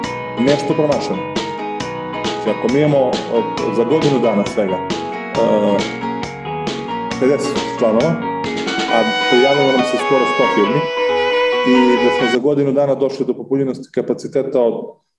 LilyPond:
<<
  \new Staff \with { instrumentName = "Violin" } { \time 4/4 \key b \major \tempo 4 = 136 r1 | r1 | r1 | r1 |
r2. r8 fis''8 | fis''2 dis''8 cis''4. | b'2.~ b'8 fis''8 | }
  \new Staff \with { instrumentName = "Clean electric guitar" } { \time 4/4 \key b \major <dis' b'>8. <dis' b'>16 <b gis'>8 <dis' b'>8 <b gis'>8 <dis' b'>8 <dis' ais'>8 <b gis'>8 | <dis' b'>8. <dis' b'>16 <b gis'>8 <dis' b'>8 <b fis'>8 <b gis'>4 <cis' ais'>8 | <e' b'>8. <dis' b'>16 <b gis'>8 <dis' b'>8 <b fis'>8 <cis' ais'>8 <b gis'>8 <ais fis'>8 | <cis' ais'>8. <cis' ais'>16 <ais fis'>8 <cis' ais'>8 <ais fis'>8 <b gis'>4 <cis' ais'>8 |
<fis' cis''>8. <e' cis''>16 <cis' ais'>8 <e' cis''>8 <ais fis'>8 <cis' ais'>8 <cis' gis'>8 <ais fis'>8 | <dis' b'>8. <dis' b'>16 <b gis'>8 <dis' b'>8 <b fis'>8 <b gis'>4 <cis' ais'>8 | <e' b'>8. <dis' b'>16 <b gis'>8 <dis' b'>8 <b fis'>8 <cis' ais'>8 <b gis'>8 <ais fis'>8 | }
  \new Staff \with { instrumentName = "Steel-string acoustic guitar" } { \time 4/4 \key b \major <b, dis gis dis' gis'>8. <gis dis' gis'>8. <dis gis dis' gis'>4. <dis gis dis' gis'>8 <dis gis dis' gis'>8 | <b, dis fis b dis' gis'>8. <fis b dis' gis'>8. <fis b dis' gis'>4. <fis b dis' gis'>8 <fis b dis' gis'>8 | <b, e fis b e' gis'>8. <fis b e' gis'>8. <fis b e' gis'>4. <fis b e' gis'>8 <fis b e' gis'>8 | <b, fis ais cis' gis'>8. <ais cis' gis'>8. <fis ais cis' gis'>4. <fis ais cis' gis'>8 <fis ais cis' gis'>8 |
<b, fis ais cis' gis'>8. <ais cis' gis'>8. <fis ais cis' gis'>4. <fis ais cis' gis'>8 <fis ais cis' gis'>8 | r1 | r1 | }
  \new Staff \with { instrumentName = "Fingered electric bass" } { \clef bass \time 4/4 \key b \major b,,8 b,,4. gis,,8 fis,,4 r8 | b,,8 b,,4. fis,,8 b,,8 ais,,8 ais,,8 | b,,8 b,,4. gis,,8 fis,,4 r8 | b,,8 b,,4. cis,8 dis,8 r8 ais,,8 |
b,,8 b,,4. ais,,8 gis,,4 r8 | r1 | r1 | }
  \new DrumStaff \with { instrumentName = "Drums" } \drummode { \time 4/4 <hh bd>4 <hh bd sn>4 <hh bd>4 <hh bd sn>4 | <hh bd>4 <hh bd sn>4 <hh bd>4 <hh bd sn>4 | <hh bd>4 <hh bd sn>4 <hh bd>4 <hh bd sn>4 | <hh bd>4 <hh bd sn>4 <hh bd>4 <hh bd sn>4 |
<hh bd>4 <hh bd sn>4 <hh bd>4 <bd sn>16 sn16 sn16 sn16 | r4 r4 r4 r4 | r4 r4 r4 r4 | }
>>